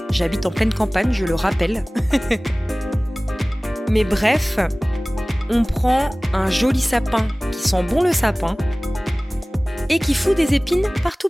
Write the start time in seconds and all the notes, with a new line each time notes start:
Already playing: A#3 D4 F4 G4 A#4 D5
0.09 G2, kick, closed hi-hat, shaker
0.21 G1 F4 G4 A#4 D5, open hi-hat
0.33 G1, open hi-hat, shaker
0.45 G2, closed hi-hat, shaker
0.56 G2 F4 G4 A#4 D5, kick, clap, closed hi-hat, shaker
0.80 G1, open hi-hat, shaker
0.92 closed hi-hat, shaker
1.03 F2 G#3 D#4 F4 G4 G#4 C5 D#5 G5, kick, closed hi-hat, shaker
1.16 clap
1.27 F1, muted clean electric guitar stroke, open hi-hat, high woodblock, shaker
1.39 F4 G4 G#4 D#5, closed hi-hat, shaker
1.51 F2, kick, clap, closed hi-hat, shaker
1.63 high woodblock
1.74 F1, open hi-hat, shaker
1.86 muted clean electric guitar stroke, closed hi-hat, shaker
1.98 F2, muted clean electric guitar stroke, kick, closed hi-hat, shaker
2.10 F4 G4 G#4 D#5, open hi-hat
2.22 F1, open hi-hat, shaker
2.34 F2, closed hi-hat, shaker
2.45 F2 F4 G4 G#4 D#5, kick, clap, closed hi-hat, shaker
2.68 G#1 G#3 C4 D#4 G4 G#4 C5 D#5 G5, open hi-hat, shaker
2.81 closed hi-hat, shaker
2.92 G#2, kick, closed hi-hat, shaker
3.05 G#1, shaker
3.16 G#1, muted clean electric guitar stroke, open hi-hat, high woodblock, shaker
3.28 G4 G#4 C5 D#5, closed hi-hat, shaker
3.40 G#2, kick, clap, closed hi-hat, shaker
3.52 high woodblock
3.63 G1 A#3 D4 F4 G4 A#4 D5, clap, open hi-hat, shaker
3.76 closed hi-hat, shaker
3.87 G2, kick, closed hi-hat, shaker
3.99 F4 G4 A#4 D5, open hi-hat
4.11 G1, open hi-hat, shaker
4.23 G2, closed hi-hat, shaker
4.34 G2 F4 G4 A#4 D5, kick, clap, closed hi-hat, shaker
4.58 G1, open hi-hat, shaker
4.70 closed hi-hat, shaker
4.81 F2 G#3 D#4 F4 G4 G#4 C5 D#5 G5, kick, closed hi-hat, shaker
4.94 clap
5.05 F1, muted clean electric guitar stroke, open hi-hat, high woodblock, shaker
5.17 F4 G4 G#4 D#5, closed hi-hat, shaker
5.29 F2, kick, clap, closed hi-hat, shaker
5.41 high woodblock
5.52 F1, open hi-hat, shaker
5.64 muted clean electric guitar stroke, closed hi-hat, shaker
5.76 F2, muted clean electric guitar stroke, kick, closed hi-hat, shaker
5.88 F4 G4 G#4 D#5, open hi-hat
6.00 F1, open hi-hat, shaker
6.12 F2, closed hi-hat, shaker
6.23 F2 F4 G4 G#4 D#5, kick, clap, closed hi-hat, shaker
6.46 G#1 G#3 C4 D#4 G4 G#4 C5 D#5 G5, open hi-hat, shaker
6.59 closed hi-hat, shaker
6.70 G#2, kick, closed hi-hat, shaker
6.83 G#1
6.93 G#1, muted clean electric guitar stroke, open hi-hat, high woodblock, shaker
7.06 G4 G#4 C5 D#5, closed hi-hat, shaker
7.17 G#2, kick, clap, closed hi-hat, shaker
7.29 high woodblock
7.40 G1 A#3 D4 F4 G4 A#4 D5, open hi-hat, shaker
7.53 closed hi-hat, shaker
7.65 G2, kick, closed hi-hat, shaker
7.76 G1 F4 G4 A#4 D5, open hi-hat
7.88 G1 G5, open hi-hat, shaker
8.00 G2, closed hi-hat, shaker
8.11 G2 F4 G4 A#4 D5 F5, kick, clap, closed hi-hat, shaker
8.35 G1 D5, open hi-hat, shaker
8.48 closed hi-hat, shaker
8.58 F2 G#3 D#4 F4 G4 G#4 C5 D#5 G5, kick, closed hi-hat, shaker
8.72 clap
8.82 F1, muted clean electric guitar stroke, open hi-hat, high woodblock, shaker
8.95 F4 G4 G#4 D#5, closed hi-hat, shaker
9.07 F2, kick, clap, closed hi-hat, shaker
9.19 high woodblock
9.30 F1, open hi-hat, shaker
9.42 muted clean electric guitar stroke, closed hi-hat, shaker
9.54 F2, muted clean electric guitar stroke, kick, closed hi-hat, shaker
9.66 F4 G4 G#4 D#5, open hi-hat
9.78 F1, open hi-hat, shaker
9.90 F2, closed hi-hat, shaker
10.01 F2 F4 G4 G#4 D#5, kick, clap, closed hi-hat, shaker
10.24 G#1 G#3 C4 D#4 G4 G#4 C5 D#5 G5, open hi-hat, shaker
10.37 closed hi-hat, shaker
10.49 G#2, kick, closed hi-hat, shaker
10.60 G#1, shaker
10.72 G#1, muted clean electric guitar stroke, open hi-hat, high woodblock, shaker
10.83 G4 G#4 C5 D#5, closed hi-hat, shaker
10.96 G#2, kick, clap, closed hi-hat, shaker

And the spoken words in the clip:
J'habite en pleine campagne, je le rappelle. Mais bref, on prend un joli sapin qui sent bon le sapin. et qui fout des épines partout